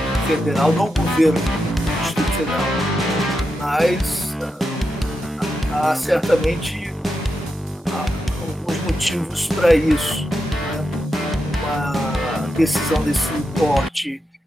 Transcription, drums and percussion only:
0.15 kick, open hi-hat
0.25 snare
0.55 snare, open hi-hat
0.96 kick, open hi-hat
1.36 snare, open hi-hat
1.47 kick
1.77 kick, open hi-hat
1.87 kick, snare
2.17 snare, open hi-hat
2.28 kick
2.58 snare
2.78 snare
2.99 snare
3.09 snare
3.19 snare
3.29 snare
3.39 kick, open hi-hat
3.60 open hi-hat
3.80 snare, open hi-hat
4.00 kick, open hi-hat
4.21 open hi-hat
4.41 open hi-hat
4.61 snare, open hi-hat
4.81 kick, open hi-hat
5.02 kick, open hi-hat
5.22 open hi-hat
5.42 snare, open hi-hat
5.63 kick, open hi-hat
5.83 open hi-hat
6.03 open hi-hat
6.23 snare, open hi-hat
6.44 kick, open hi-hat
6.65 open hi-hat
6.85 open hi-hat
7.05 snare, open hi-hat
7.26 kick, open hi-hat
7.46 open hi-hat
7.67 open hi-hat
7.87 snare, open hi-hat
8.07 kick, open hi-hat
8.28 kick, open hi-hat
8.48 open hi-hat
8.69 snare, open hi-hat
8.89 kick, open hi-hat
9.10 open hi-hat
9.30 open hi-hat
9.51 snare, open hi-hat
9.71 kick, open hi-hat
9.91 kick, open hi-hat
10.12 open hi-hat
10.32 snare, open hi-hat
10.52 kick, open hi-hat
10.73 open hi-hat
10.93 open hi-hat
11.13 snare, open hi-hat
11.34 kick, open hi-hat
11.54 kick, open hi-hat
11.74 open hi-hat
11.94 snare, open hi-hat
12.15 kick, open hi-hat
12.35 open hi-hat
12.56 open hi-hat
12.75 snare, open hi-hat
12.96 kick, open hi-hat
13.16 kick, open hi-hat
13.36 open hi-hat
13.56 snare, open hi-hat
13.77 kick, open hi-hat

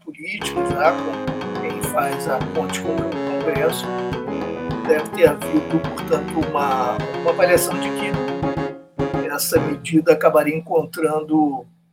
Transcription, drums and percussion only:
0.41 high bongo, high conga, high timbale
0.56 high bongo, high conga
0.70 high bongo, high conga, high timbale
0.85 high conga, high timbale
0.99 high bongo, high conga
1.13 high bongo, high conga, high timbale
1.27 high bongo, low bongo, high conga, high timbale, low timbale
1.41 high bongo, high conga, high timbale
1.55 high bongo, high conga
1.70 high bongo, high conga, high timbale
1.83 high bongo, high conga, high timbale
1.98 high bongo, high conga
2.12 high bongo, high conga, high timbale
2.27 high conga
2.40 high bongo, low bongo, high conga, high timbale, low timbale
2.55 high bongo, high conga, high timbale
2.69 high bongo, high conga, high timbale
2.84 high bongo, high conga
2.98 high bongo, high conga, high timbale
3.12 high conga, high timbale
3.27 high bongo, high conga
3.41 high bongo, high conga, high timbale
3.55 high bongo, low bongo, high conga, high timbale, low timbale
3.69 high bongo, high conga, high timbale
3.84 high bongo, high conga
3.98 high bongo, high conga, high timbale
4.12 high bongo, high conga, high timbale
4.26 high bongo, high conga
4.41 high bongo, high conga, high timbale
4.55 high conga
4.69 high bongo, low bongo, high conga
4.84 high bongo, high conga, low timbale
4.97 high bongo, high conga, high timbale
5.13 high bongo, high conga
5.26 high bongo, high conga, high timbale
5.41 high conga, high timbale
5.56 high bongo, high conga
5.70 high bongo, high conga, high timbale
5.84 high bongo, low bongo, high conga, high timbale, low timbale
5.99 high bongo, high conga, high timbale
6.13 high bongo, high conga
6.27 high bongo, high conga, high timbale
6.41 high bongo, high conga, high timbale
6.56 high bongo, high conga
6.70 high bongo, high conga, high timbale
6.84 high conga
6.98 high bongo, low bongo, high conga, high timbale
7.13 high bongo, high conga, high timbale
7.27 high bongo, high conga, high timbale
7.42 high bongo, high conga
7.56 high bongo, high conga, high timbale
7.70 high conga, high timbale
7.85 high bongo, high conga
7.99 high bongo, high conga, high timbale
8.14 high bongo, low bongo, high conga, high timbale, low timbale
8.28 high bongo, high conga, high timbale
8.42 low bongo, high conga, high timbale
8.57 low bongo, high conga, high timbale
8.99 low bongo, high conga, high timbale
9.13 low bongo, high conga, high timbale
9.55 low bongo, low conga, low timbale

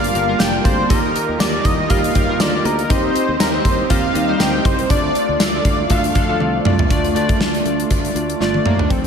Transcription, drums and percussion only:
0.04 closed hi-hat
0.15 closed hi-hat
0.40 snare, closed hi-hat, tambourine
0.65 kick, closed hi-hat
0.90 kick, closed hi-hat
1.16 closed hi-hat
1.40 snare, closed hi-hat, tambourine
1.65 kick, closed hi-hat
1.90 kick, closed hi-hat
2.04 closed hi-hat
2.15 kick, closed hi-hat
2.40 snare, closed hi-hat, tambourine
2.65 closed hi-hat
2.79 closed hi-hat
2.90 kick, closed hi-hat
3.16 closed hi-hat
3.40 snare, closed hi-hat, tambourine
3.65 kick, closed hi-hat
3.90 kick, closed hi-hat
4.15 closed hi-hat
4.40 snare, closed hi-hat, tambourine
4.65 kick, closed hi-hat
4.79 closed hi-hat
4.90 kick, closed hi-hat
5.15 closed hi-hat
5.40 snare, closed hi-hat, tambourine
5.65 kick, closed hi-hat
5.90 kick, closed hi-hat
6.04 closed hi-hat
6.15 kick, closed hi-hat
6.40 high tom
6.65 mid tom
6.79 floor tom
6.90 kick, closed hi-hat
7.04 closed hi-hat
7.16 closed hi-hat
7.29 kick, closed hi-hat
7.41 snare
7.54 closed hi-hat
7.66 closed hi-hat
7.80 closed hi-hat
7.91 kick, closed hi-hat
8.05 closed hi-hat
8.16 closed hi-hat
8.30 closed hi-hat
8.41 snare
8.54 high tom
8.66 mid tom
8.79 floor tom
8.90 kick, closed hi-hat

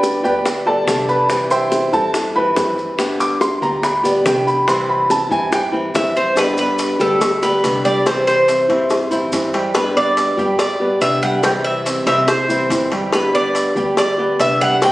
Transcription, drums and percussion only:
0.03 high bongo, maracas
0.25 maracas
0.46 high bongo, maracas
0.88 high bongo, low bongo, maracas
1.09 maracas
1.30 high bongo, maracas
1.51 maracas
1.72 high bongo, maracas
1.93 high bongo, maracas
2.14 high bongo, maracas
2.36 high bongo
2.56 high bongo, low bongo, maracas
2.78 high bongo, maracas
2.99 high bongo, maracas
3.20 maracas
3.41 high bongo, maracas
3.62 maracas
3.83 high bongo, maracas
4.05 maracas
4.26 high bongo, low bongo, maracas
4.48 maracas
4.68 high bongo, maracas
5.10 high bongo, maracas
5.31 high bongo, maracas
5.52 high bongo, maracas
5.74 high bongo
5.95 high bongo, low bongo, maracas
6.16 high bongo, maracas
6.37 cowbell, maracas
6.57 maracas
6.79 cowbell, maracas
7.00 maracas
7.21 cowbell, maracas
7.43 maracas
7.64 cowbell, maracas
7.86 maracas
8.06 cowbell, maracas
8.28 maracas
8.48 cowbell, maracas
8.69 cowbell, maracas
8.90 cowbell, maracas
9.11 maracas
9.32 cowbell, maracas
9.53 cowbell, maracas
9.75 cowbell, maracas
10.17 cowbell, maracas
10.39 maracas
10.59 cowbell, maracas
11.01 cowbell, maracas
11.22 maracas
11.43 cowbell, maracas
11.86 cowbell, maracas
12.07 cowbell, maracas
12.28 cowbell, maracas
12.50 maracas
12.70 cowbell, maracas
12.92 cowbell, maracas
13.13 cowbell, maracas
13.55 cowbell, maracas
13.76 maracas
13.97 cowbell, maracas
14.40 cowbell, maracas
14.61 maracas
14.82 cowbell, maracas

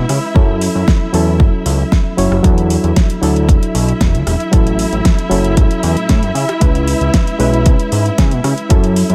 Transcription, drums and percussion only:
0.09 cross-stick, open hi-hat
0.36 kick
0.61 open hi-hat
0.88 kick, snare
1.14 open hi-hat
1.40 kick
1.66 open hi-hat
1.92 kick, snare
2.18 open hi-hat
2.32 cross-stick
2.44 kick, closed hi-hat
2.58 closed hi-hat
2.70 open hi-hat
2.84 closed hi-hat
2.96 kick, snare, closed hi-hat
3.10 closed hi-hat
3.23 open hi-hat
3.36 closed hi-hat
3.49 kick, closed hi-hat
3.63 closed hi-hat
3.75 open hi-hat
3.89 closed hi-hat
4.01 kick, snare, closed hi-hat
4.15 closed hi-hat
4.27 cross-stick, open hi-hat
4.40 closed hi-hat
4.53 kick, closed hi-hat
4.67 closed hi-hat
4.79 open hi-hat
4.93 closed hi-hat
5.05 kick, snare, closed hi-hat
5.19 closed hi-hat
5.31 open hi-hat
5.44 closed hi-hat
5.57 kick, closed hi-hat
5.71 closed hi-hat
5.83 open hi-hat
5.97 closed hi-hat
6.09 kick, snare, closed hi-hat
6.23 closed hi-hat
6.35 open hi-hat
6.49 cross-stick, closed hi-hat
6.61 kick, closed hi-hat
6.75 closed hi-hat
6.87 open hi-hat
7.01 closed hi-hat
7.14 kick, snare, closed hi-hat
7.27 closed hi-hat
7.40 open hi-hat
7.54 closed hi-hat
7.66 kick, closed hi-hat
7.79 closed hi-hat
7.92 open hi-hat
8.06 closed hi-hat
8.18 kick, snare, closed hi-hat
8.31 closed hi-hat
8.44 cross-stick, open hi-hat
8.58 closed hi-hat
8.70 kick, closed hi-hat
8.84 closed hi-hat
8.96 open hi-hat
9.10 closed hi-hat

